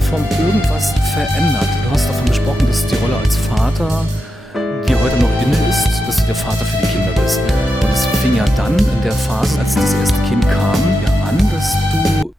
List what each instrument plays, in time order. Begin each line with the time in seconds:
Already playing: grand piano G2 B3 G4 D5
0.00 fingered electric bass G1, violin section F5
0.17 closed hi-hat
0.31 fingered electric bass G1, snare, closed hi-hat
0.50 closed hi-hat
0.64 fingered electric bass G1, kick, closed hi-hat
0.82 closed hi-hat
0.96 fingered electric bass G1, violin section G5, kick, closed hi-hat
1.15 closed hi-hat
1.28 fingered electric bass G1, closed hi-hat
1.48 closed hi-hat
1.61 fingered electric bass G1, snare, closed hi-hat
1.94 fingered electric bass G1, grand piano B3 G4 D5, violin section E5, kick, snare, open hi-hat
2.13 closed hi-hat
2.26 fingered electric bass G#1, grand piano G#2 G#3 E4 D5, violin section D5, kick, closed hi-hat
2.46 closed hi-hat
2.60 fingered electric bass G#1, kick, closed hi-hat
2.78 closed hi-hat
2.92 fingered electric bass G#1, snare, closed hi-hat
3.25 fingered electric bass G#1, kick, closed hi-hat
3.44 closed hi-hat
3.57 fingered electric bass G#1, kick, closed hi-hat
3.76 closed hi-hat
3.90 fingered electric bass G#1, closed hi-hat
4.08 closed hi-hat
4.54 grand piano G#3 E4 D5
4.88 fingered electric bass A1, grand piano A2 A3 E4 G4 C5, violin section E5, kick, crash, tambourine, impact
5.20 fingered electric bass A1, grand piano A3 E4 G4 C5, violin section G5, kick, closed hi-hat, tambourine
5.39 closed hi-hat
5.53 fingered electric bass A1, violin section G5, snare, closed hi-hat, tambourine
5.72 closed hi-hat
5.86 fingered electric bass A1, kick, closed hi-hat, tambourine
6.04 closed hi-hat
6.18 fingered electric bass A1, violin section E5, kick, closed hi-hat, tambourine
6.36 closed hi-hat
6.50 fingered electric bass A1, closed hi-hat, tambourine
6.69 closed hi-hat
6.83 fingered electric bass A1, snare, closed hi-hat, tambourine
7.02 closed hi-hat
7.16 fingered electric bass A1, grand piano A3 E4 G4 C5, kick, snare, open hi-hat, tambourine
7.35 closed hi-hat
7.48 fingered electric bass C2, grand piano C3 G3 C4 E4 B4, violin section D5, kick, closed hi-hat, tambourine
7.68 closed hi-hat
7.81 fingered electric bass C2, grand piano G3 C4 E4 C5, kick, closed hi-hat
8.00 closed hi-hat
8.14 fingered electric bass C2, snare, closed hi-hat, tambourine
8.33 closed hi-hat
8.47 fingered electric bass C2, violin section C5, kick, closed hi-hat, tambourine
8.65 closed hi-hat
8.79 fingered electric bass C2, kick, closed hi-hat, tambourine
9.11 fingered electric bass C2, closed hi-hat, tambourine
9.29 closed hi-hat
9.43 fingered electric bass C2, snare, closed hi-hat, tambourine
9.76 fingered electric bass G1, grand piano G2 G3 B3 D4 B4, snare, open hi-hat, tambourine
9.95 closed hi-hat
10.09 violin section D5, kick, closed hi-hat, tambourine
10.41 fingered electric bass G1, grand piano G3 B3 D4 B4, kick, closed hi-hat
10.45 violin section E5
10.60 closed hi-hat
10.74 fingered electric bass G1, snare, closed hi-hat, tambourine
10.93 closed hi-hat
11.07 fingered electric bass G1, kick, closed hi-hat, tambourine
11.26 closed hi-hat
11.39 fingered electric bass G1, violin section G5, kick, closed hi-hat, tambourine
11.57 closed hi-hat
11.72 fingered electric bass G1, closed hi-hat, tambourine
11.91 closed hi-hat
12.05 fingered electric bass G1, snare, closed hi-hat, tambourine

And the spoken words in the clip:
Form irgendwas verändert? Du hast davon gesprochen, dass die Rolle als Vater dir heute noch inne ist, dass du der Vater für die Kinder bist. Mhm. Und es fing ja dann in der Phase, als das erste Kind kam, ja an, dass du